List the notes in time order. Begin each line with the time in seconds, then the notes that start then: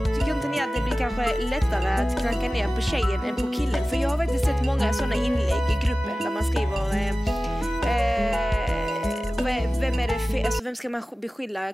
Already playing: A1 A3 B5 E6
0.05 A4, kick, cabasa
0.20 A1 C#4 B4 E5, kick, cabasa, claves
0.40 C#3
0.56 E4, cabasa
0.75 A1 C#3, cabasa, claves
0.90 A4, snare, cabasa
1.10 E1 A3
1.26 A4 E6, cabasa, claves
1.46 A4, cabasa
1.61 B1 E3 G#4, kick, cabasa
1.82 claves
1.97 B3 E5, cabasa
2.09 cabasa
2.17 F#1, snare, cabasa
2.21 cabasa
2.32 E4 F#4, cabasa, claves
2.52 B1 E3
2.67 F#4
2.87 E3, kick, cabasa, claves
3.02 B1 E6, kick, cabasa
3.22 B3
3.37 B3, kick, cabasa, claves
3.57 B1 F#4, cabasa
3.63 cabasa
3.66 cabasa
3.70 F#4 E5, snare, cabasa
3.74 cabasa
3.79 cabasa
3.84 cabasa
3.89 E4, cabasa
3.93 B1, cabasa, claves
4.02 cabasa
4.09 cabasa
4.28 B4, cabasa
4.43 C#2 C#3 G#4, kick, cabasa
4.64 claves
4.78 G#3 B4 G#5, cabasa
4.99 G#1, snare, cabasa
5.14 B3 C#5, cabasa, claves
5.33 C#2 C#3
5.49 C#4 B4 E5, kick, cabasa
5.68 C#3, kick, cabasa, claves
5.85 C#2 B4, kick, cabasa
6.04 G#3
6.20 E4, cabasa, claves
6.40 C#2, cabasa
6.56 C#3 G#5, snare, cabasa
6.75 G#1, cabasa, claves
6.80 cabasa
6.84 cabasa
6.88 G#3, cabasa
6.92 cabasa
6.97 cabasa
7.02 cabasa
7.07 cabasa
7.12 cabasa
7.27 E1 B3 G#4 E5, kick, cabasa, claves
7.46 E3
7.62 E4 B4, cabasa
7.82 B1 E3, snare, cabasa, claves
7.98 C#5, cabasa
8.17 E1 G#3
8.32 F#4 B4 G#5, cabasa, claves
8.52 kick, cabasa
8.67 E1 E3 B4, kick, cabasa
8.88 claves
9.03 G#3 E5, kick, cabasa
9.10 cabasa
9.16 cabasa
9.23 E1, cabasa
9.27 cabasa
9.34 cabasa
9.38 B3, snare, cabasa, claves
9.49 cabasa
9.58 B1 E3
9.74 E4, cabasa
9.93 E3, cabasa, claves
10.09 A1 A4 G#5, kick, cabasa
10.29 A3
10.44 A4 B4, cabasa, claves
10.55 claves